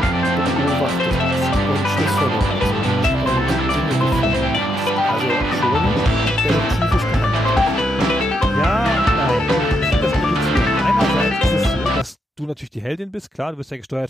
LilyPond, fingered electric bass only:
\new Staff \with { instrumentName = "Fingered electric bass" } { \clef bass \time 7/8 \key c \major \tempo 4 = 140 f,8 f,4. f8 f,4 | g,2 g,8 g,8 g,8 | c,8 c,4. c8 c,4 | r2. r8 |
a,,4. a,,8 a,,8 a,,4 | c,2 g,8 c,4 | d,4. d,8 d,8 d,4 | c,2 g,8 c,4 | }